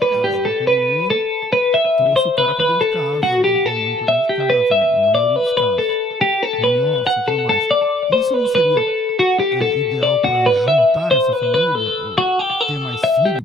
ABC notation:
X:1
M:7/8
L:1/8
Q:1/4=141
K:Ador
V:1 name="Clean electric guitar"
B G A B2 A2 | B e2 c B B A- | A F G A2 e G | B e2 d B B A- |
A G A B2 f A | A d2 c B B A- | A F G A2 d F | B e2 c B B A- |
A F G A2 e G |]